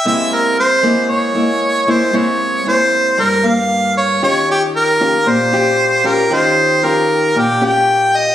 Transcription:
<<
  \new Staff \with { instrumentName = "Harmonica" } { \time 4/4 \key c \phrygian \tempo 4 = 115 e''8 bes'8 c''4 des''4. c''8 | des''4 c''4 bes'8 f''4 des''8 | des''8 g'8 bes'4 c''4. bes'8 | c''4 bes'4 g'8 g''4 ees''8 | }
  \new Staff \with { instrumentName = "Nylon-string guitar" } { \time 4/4 \key c \phrygian << { <aes bes e'>4 r8 <aes bes e'>4 <aes bes e'>4 <aes bes e'>8 | <aes bes e'>4 <aes bes e'>4 r8 bes4. | <des' f' g'>4. <des' f' g'>4 <des' f' g'>4 <des' f' g'>8 | <des' f' g'>4 <des' f' g'>4. <des' f' g'>4. | } \\ { c2 r2 | c2 g,2 | ees2 bes,2 | ees2 bes,2 | } >> }
>>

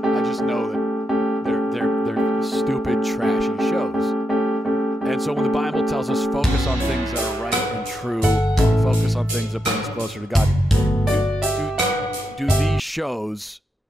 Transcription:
<<
  \new Staff \with { instrumentName = "Grand piano" } { \time 6/8 \key a \mixolydian \tempo 4. = 56 <a cis' g'>8 <a cis' g'>8 <a cis' g'>8 <a cis' g'>8 <a cis' g'>8 <a cis' g'>8 | <a cis' g'>8 <a cis' g'>8 <a cis' g'>8 <a cis' g'>8 <a cis' g'>8 <a cis' g'>8 | <a cis' g'>8 <a cis' g'>8 <a cis' g'>8 <a cis' g'>8 <a cis' g'>8 <a cis' g'>8 | r8 <e' cis''>8 <g' e''>8 <b' fis''>4 <a' fis''>8 |
<a' e''>2 r4 | r8 <fis' d''>8 <g' e''>8 <b' fis''>4 <g' e''>8 | }
  \new Staff \with { instrumentName = "Grand piano" } { \time 6/8 \key a \mixolydian r2. | r2. | r2. | <fis b cis'>8 r2 r8 |
<e a cis'>8 r2 r8 | <fis a b>8 r2 r8 | }
  \new Staff \with { instrumentName = "Fingered electric bass" } { \clef bass \time 6/8 \key a \mixolydian r2. | r2. | r2. | b,,2~ b,,8 g,,8 |
a,,2~ a,,8 fis,,8 | g,,2~ g,,8 g,,8 | }
  \new DrumStaff \with { instrumentName = "Drums" } \drummode { \time 6/8 r4. r4. | r4. r4. | r4. r4. | <cymc bd>8 hh8 hh8 <hh ss>8 hh8 hh8 |
<hh bd>8 hh8 hh8 <hh ss>8 hh8 <hh bd>8 | <hh bd>8 hh8 hh8 <hh ss>8 hh8 hh8 | }
>>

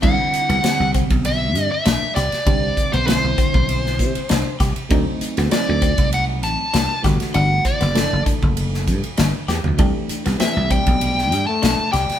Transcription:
<<
  \new Staff \with { instrumentName = "Lead electric guitar" } { \time 4/4 \key c \lydian \tempo 4 = 98 fis''4. r8 e''8. e''8. d''8~ | d''8. c''16 c''2~ c''8 r8 | r4 d''4 fis''8 a''4 r8 | fis''8 d''4 r2 r8 |
r4 e''8 g''4~ g''16 a''8. g''8 | }
  \new Staff \with { instrumentName = "Clean electric guitar" } { \time 4/4 \key c \lydian d'8 r16 b16 c'8 c'8 r4 d'8 g'8 | d'8 r16 b16 c'8 c'8 r4 d'8 g'8 | d'8 r16 b16 c'8 c'8 r4 d'8 g'8 | d'8 r16 b16 d'8 d'8 r4 d'8 g'8 |
d'8 r16 b16 c'8 c'8 r4 d'8 g'8 | }
  \new Staff \with { instrumentName = "Reed electric piano" } { \time 4/4 \key c \lydian <d g c' e'>4 <d g c' g'>2 r4 | <d g c' g'>4 <d g c' e'>2 r4 | <fis a c' ees'>4 <fis a c' ees'>2 r8 <e a d' fis'>8~ | <e a d' fis'>4 <e a d' a'>2 r4 |
<e a d' g'>4 <e a d' g'>2 r4 | }
  \new Staff \with { instrumentName = "Trombone" } { \clef bass \time 4/4 \key c \lydian r1 | r1 | r1 | r1 |
r4 e8 g4~ g16 a8. g8 | }
  \new Staff \with { instrumentName = "Slap bass" } { \clef bass \time 4/4 \key c \lydian c,16 r8 c,16 r16 c,8 b,,8. g,16 r16 b,,16 r16 c,16 r16 | c,8 r16 b,,8 b,,16 r16 b,,8. c16 r16 c,16 r16 c,16 r16 | d,16 r8 d,16 r16 d,8 c,8. a,,16 r16 c,16 r16 g,,16 r16 | g,,8 r16 fis,,8 fis,,16 r16 fis,,8. g,16 r16 g,,16 r16 e,16 d,16 |
c,16 r8 c,16 r16 c,8 b,,8. g,16 r16 b,,16 r16 c,16 r16 | }
  \new DrumStaff \with { instrumentName = "Drums" } \drummode { \time 4/4 <cymc bd>8 <hhp cymr>16 cymr16 <cymr sn>8 <hhp bd cymr>16 <bd cymr>16 cymr8 <hhp cymr>8 <cymr sn>8 <hhp cymr sn>16 <cymr sn>16 | <bd cymr>8 <hhp bd cymr>16 cymr16 <cymr sn>8 <hhp bd cymr>16 bd16 cymr16 sn16 <hhp bd cymr>16 cymr16 <cymr sn>8 <hhp bd cymr sn>16 cymr16 | <bd cymr>8 <hhp cymr>16 <cymr sn>16 <cymr sn>8 <hhp bd cymr>16 <bd cymr>16 cymr8 <hhp cymr>8 <cymr sn>8 <hhp bd cymr sn>16 <cymr sn>16 | cymr8 <hhp bd cymr>16 <cymr sn>16 <cymr sn>8 <hhp bd cymr>16 bd16 cymr16 sn16 <hhp bd cymr>16 cymr16 <cymr sn>8 <hhp sn>16 tomfh16 |
<bd cymr>8 <hhp cymr>16 <cymr sn>16 <cymr sn>8 <hhp bd cymr>16 <bd cymr>16 cymr16 sn16 <hhp cymr>8 <cymr sn>8 <hhp cymr sn>16 <cymr sn>16 | }
>>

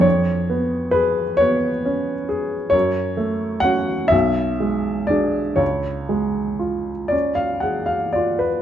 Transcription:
\new Staff \with { instrumentName = "Upright piano" } { \time 6/8 \key cis \phrygian \tempo 4. = 41 << { cis''4 b'8 cis''4. | cis''4 fis''8 e''4 d''8 | cis''4. d''16 eis''16 fis''16 eis''16 d''16 b'16 | } \\ { eis,8 b8 gis'8 b8 cis'8 gis'8 | fis,8 a8 <cis' fis'>8 b,,8 gis8 <d' gis'>8 | cis,8 gis8 eis'8 cis'8 gis'8 eis'8 | } >> }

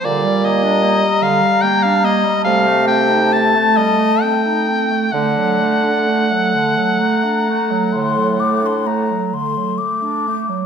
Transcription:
<<
  \new Staff \with { instrumentName = "Flute" } { \time 12/8 \key d \phrygian \tempo 4. = 44 bes''2. a''2. | a''4. a''8 bes''4 c'''8 d'''16 c'''16 bes''8 c'''8 d'''4 | }
  \new Staff \with { instrumentName = "Oboe" } { \time 12/8 \key d \phrygian d''8 ees''4 f''8 g''16 f''16 ees''8 f''8 g''8 a''8 ees''8 g''4 | fis''1~ fis''8 r4. | }
  \new Staff \with { instrumentName = "Clarinet" } { \time 12/8 \key d \phrygian d16 g16 bes16 d'16 bes16 g16 d16 g16 bes16 d'16 bes16 g16 g16 a16 c'16 ees'16 c'16 a16 g16 a16 c'16 ees'16 c'16 a16 | d16 fis16 a16 d'16 a16 fis16 d16 fis16 a16 d'16 a16 fis16 d16 fis16 a16 d'16 a16 fis16 d16 fis16 a16 d'16 a16 fis16 | }
  \new Staff \with { instrumentName = "French horn" } { \time 12/8 \key d \phrygian g2. a2. | a1~ a4. r8 | }
  \new Staff \with { instrumentName = "Bassoon" } { \clef bass \time 12/8 \key d \phrygian bes,4. r4. c4. r4. | d4. r4. a,4. r4. | }
>>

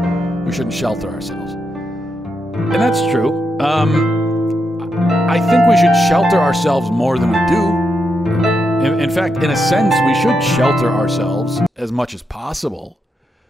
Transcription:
\new Staff \with { instrumentName = "Harp" } { \time 6/8 \key a \minor \tempo 4. = 53 << { <bes' c'' d''>2. | <b' g''>4. <e' c''>4. | <bes' e''>8 <a' f''>8 <bes' g''>8 <c'' a''>4. | <c'' a''>4. <a' e''>4. |
<b' g''>8 <c'' a''>8 <d'' b''>8 <e'' c'''>4. | } \\ { <c, c' d'>8 e8 d'8 g'8 d'8 g,8 | <a, e c' e'>4. <a, e c'>4. | <a, f c' d'>2. | <f, f c' e'>4. <a, e c' e'>4. |
<c e c' d'>4. <c e c' d'>4. | } >> }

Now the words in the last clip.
We shouldn't shelter ourselves. And that's true. Um, I think we should shelter ourselves more than we do. In, in, fact, in a sense, we should shelter ourselves as much as possible